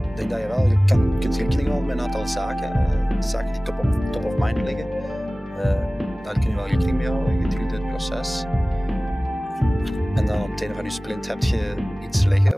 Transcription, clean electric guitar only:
0.00 0.94 G3 medium
0.00 0.39 A#3 medium
0.00 0.21 F4 medium
0.00 0.76 A4 medium
0.22 0.58 F4 medium
0.40 1.01 A#3 medium
0.58 1.30 F4 medium
0.76 0.94 A4 medium
0.94 2.39 F3 medium
0.94 2.20 G4 medium
1.12 1.48 A3 medium
1.30 1.65 E4 medium
1.48 1.84 A3 medium
1.66 2.02 E4 medium
1.85 2.56 A3 medium
2.03 2.74 E4 medium
2.21 2.39 G4 medium
2.39 3.83 F3 medium
2.39 3.65 G4 medium
2.57 2.93 A3 medium
2.75 3.10 E4 medium
2.93 3.29 A3 medium
3.11 3.46 E4 medium
3.29 4.01 A3 medium
3.47 3.91 E4 medium
3.65 3.84 G4 medium
3.83 5.27 G3 medium
3.83 5.09 A4 medium
4.01 4.36 A#3 medium
4.19 4.55 F4 medium
4.37 4.72 A#3 medium
4.56 4.91 F4 medium
4.74 5.45 A#3 medium
4.92 5.64 F4 medium
5.10 5.28 A4 medium
5.28 6.72 G3 medium
5.28 6.54 A4 medium
5.46 5.81 A#3 medium
5.64 6.00 F4 medium
5.82 6.17 A#3 medium
6.00 6.36 F4 medium
6.18 6.80 A#3 medium
6.36 7.08 F4 medium
6.54 6.73 A4 medium
6.72 8.17 F3 medium
6.72 7.99 G4 medium
6.90 7.26 A3 medium
7.09 7.43 E4 medium
7.27 7.62 A3 medium
7.45 7.81 E4 medium
7.63 8.35 A3 medium
7.99 8.17 G4 medium
8.17 9.61 F3 medium
8.17 9.43 G4 medium
8.35 8.71 A3 medium
8.71 9.07 A3 medium
8.89 9.24 E4 medium
9.07 9.80 A3 medium
9.26 9.69 E4 medium
9.44 9.62 G4 medium
9.62 11.06 G3 medium
9.62 10.88 A4 medium
9.80 10.15 A#3 medium
9.98 10.34 F4 medium
10.16 10.51 A#3 medium
10.34 10.70 F4 medium
10.52 11.23 A#3 medium
10.70 11.42 F4 medium
10.88 11.07 A4 medium
11.06 12.50 G3 medium
11.06 12.32 A4 medium
11.24 11.60 A#3 medium
11.42 11.78 F4 medium
11.61 11.95 A#3 medium
11.79 12.14 F4 medium
11.97 12.51 A#3 medium
12.15 12.51 F4 medium
12.33 12.51 A4 medium

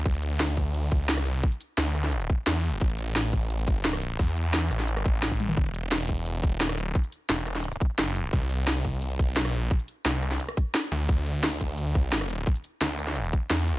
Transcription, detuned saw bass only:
0.06 1.02 D2 loud
1.02 1.29 C#2 loud
1.29 1.42 C2 loud
1.78 2.28 D2 loud
2.47 2.80 E2 loud
2.81 4.18 A1 loud
4.19 4.70 E2 loud
4.71 5.04 A1 loud
5.06 5.56 A1 loud
5.57 6.53 E1 loud
6.53 6.80 D#1 loud
6.80 6.94 D1 loud
7.30 7.80 E1 loud
7.99 8.32 F#1 loud
8.33 9.29 C2 loud
9.29 9.56 B1 loud
9.56 9.70 A#1 loud
10.06 10.39 C2 loud
10.92 11.08 D2 loud
11.09 12.46 D2 loud
12.81 13.32 D2 loud
13.50 13.79 E2 loud

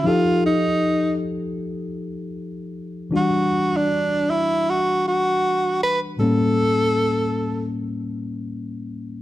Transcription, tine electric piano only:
0.04 3.08 F3 medium
0.04 3.08 D#4 medium
0.04 3.09 G4 medium
0.08 3.10 A4 medium
3.11 6.15 E3 medium
3.11 6.16 D4 medium
3.11 6.16 F#4 medium
3.15 6.17 G3 medium
6.19 9.21 A2 medium
6.19 9.21 G3 medium
6.19 9.21 A#3 medium
6.19 9.21 C#4 medium

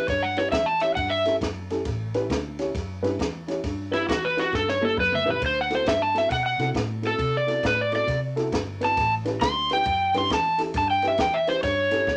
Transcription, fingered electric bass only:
0.08 0.50 G2 medium
0.52 0.95 E2 medium
0.96 1.39 G2 medium
1.41 1.83 F#2 medium
1.86 2.28 A1 medium
2.30 2.72 D2 medium
2.75 3.02 F#2 medium
3.03 3.18 G2 medium
3.19 3.61 E2 medium
3.64 4.06 G2 medium
4.09 4.51 E2 medium
4.53 4.95 G2 medium
4.97 5.39 F#2 medium
5.42 5.84 D2 medium
5.86 6.28 G2 medium
6.30 6.57 B2 medium
6.59 6.74 C3 medium
6.75 7.17 A2 loud
7.18 7.61 C3 medium
7.63 8.06 A2 medium
8.08 8.50 C3 medium
8.52 8.95 G1 medium
8.97 9.39 A1 medium
9.42 9.84 D2 medium
9.86 10.13 F#2 medium
10.14 10.29 G2 medium
10.30 10.72 E2 medium
10.75 11.17 G2 medium
11.19 11.61 E2 medium
11.63 12.05 G2 medium
12.07 12.17 D#2 medium

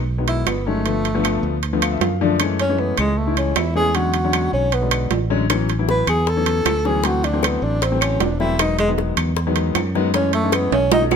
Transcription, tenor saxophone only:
0.28 0.49 E4 medium
0.48 0.68 B3 medium
0.67 1.63 A3 medium
2.61 2.81 C#4 medium
2.80 2.99 B3 medium
2.99 3.19 G#3 medium
3.18 3.37 A3 medium
3.38 3.58 C#4 medium
3.57 3.76 E4 medium
3.76 3.97 G#4 loud
3.96 4.53 F#4 medium
4.53 4.75 C#4 medium
4.74 5.12 B3 medium
5.90 6.07 B4 loud
6.09 6.30 G#4 medium
6.29 6.87 A4 loud
6.86 7.08 G#4 medium
7.06 7.26 F#4 medium
7.24 7.46 D4 loud
7.45 7.65 B3 medium
7.63 7.84 D4 loud
7.82 8.03 C4 medium
8.01 8.23 C#4 medium
8.22 8.40 D4 medium
8.40 8.63 E4 loud
8.61 8.79 D#4 medium
8.79 8.91 G#3 medium
10.15 10.33 C#4 medium
10.34 10.56 A3 medium
10.54 10.73 B3 medium
10.73 10.91 C#4 loud
10.93 11.04 D#4 medium

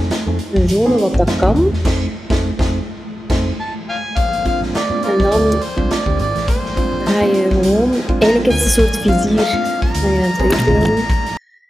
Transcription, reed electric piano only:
0.00 0.18 A3 medium
0.00 0.19 C4 medium
0.00 0.19 D#4 medium
0.00 0.19 G#4 loud
0.27 0.36 A3 medium
0.27 0.36 C4 medium
0.27 0.37 D#4 medium
0.27 0.37 G#4 medium
0.40 0.48 D#4 soft
0.40 0.48 G#4 soft
0.85 1.17 A3 loud
0.85 1.17 C4 loud
0.85 1.17 D#4 medium
0.85 1.17 G#4 loud
1.26 1.71 A3 medium
1.26 1.72 C4 medium
1.26 1.72 D#4 medium
1.26 1.72 G#4 loud
1.85 2.05 A3 medium
1.85 2.05 C4 medium
1.85 2.05 D#4 medium
1.85 2.06 G#4 medium
2.30 2.49 A3 loud
2.30 2.49 C4 medium
2.30 2.50 D#4 medium
2.30 2.50 G#4 loud
2.59 2.78 A3 medium
2.59 2.78 C4 loud
2.59 2.78 D#4 medium
2.59 2.79 G#4 loud
3.30 3.50 A3 loud
3.30 3.50 C4 loud
3.30 3.50 D#4 loud
3.30 3.51 G#4 medium
4.45 4.78 G#3 medium
4.45 4.78 C4 medium
4.45 4.78 D4 medium
4.45 4.78 F4 loud
4.90 5.54 G#3 medium
4.90 5.54 C4 medium
4.90 5.54 D4 medium
4.90 5.54 F4 medium
5.77 5.98 G#3 loud
5.77 5.98 C4 medium
5.77 5.98 D4 loud
5.77 5.98 F4 loud
6.05 6.26 G#3 medium
6.05 6.26 C4 medium
6.05 6.27 D4 medium
6.05 6.27 G4 medium
6.34 6.41 D4 soft
6.34 6.41 F4 soft
6.76 7.09 G#3 loud
6.76 7.09 C4 medium
6.76 7.09 D4 medium
6.76 7.10 F4 loud
7.21 7.85 G#3 medium
7.21 7.85 C4 medium
7.21 7.86 D4 medium
7.21 7.86 F4 loud
8.08 8.29 G#3 medium
8.08 8.29 C4 medium
8.08 8.29 D4 loud
8.08 8.30 F4 loud
8.38 8.58 G#3 medium
8.38 8.58 C4 medium
8.38 8.58 D4 medium
8.38 8.59 F4 medium
8.67 8.73 F4 soft
9.07 9.40 G#3 medium
9.07 9.40 C4 medium
9.07 9.40 D4 medium
9.07 9.41 F4 loud
9.53 10.16 G#3 medium
9.53 10.16 C4 medium
9.53 10.16 D4 medium
9.53 10.17 F4 medium
10.39 10.60 G#3 loud
10.39 10.60 C4 medium
10.39 10.60 D4 medium
10.39 10.60 G#4 loud
10.68 10.88 G#3 medium
10.68 10.89 C4 medium
10.68 10.89 D4 medium
10.68 10.89 F4 loud
10.97 11.03 D4 soft
10.97 11.03 F4 soft

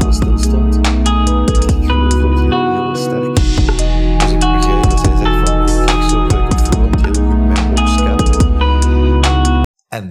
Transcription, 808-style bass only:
0.01 0.21 B1 loud
0.22 1.44 B1 loud
1.48 1.68 B1 loud
1.69 2.49 C#2 loud
3.37 3.57 E1 loud
3.58 4.80 E1 loud
4.84 5.04 E1 loud
5.04 6.26 E1 loud
6.30 6.50 E1 loud
6.51 6.71 B1 loud
6.72 6.92 B1 loud
6.93 8.15 B1 loud
8.19 8.39 B1 loud
8.40 9.64 C#2 loud

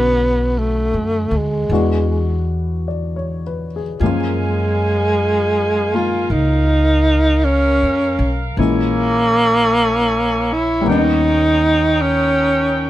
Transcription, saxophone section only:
4.01 6.29 A#4 soft
4.01 8.55 F5 soft
4.01 6.28 G#5 medium
6.29 8.56 A#4 medium
8.58 10.69 E4 medium
8.58 12.90 C#5 soft
8.58 10.69 G#5 medium
10.86 12.90 D#4 medium
10.86 12.90 A#4 soft
10.86 12.90 G5 medium

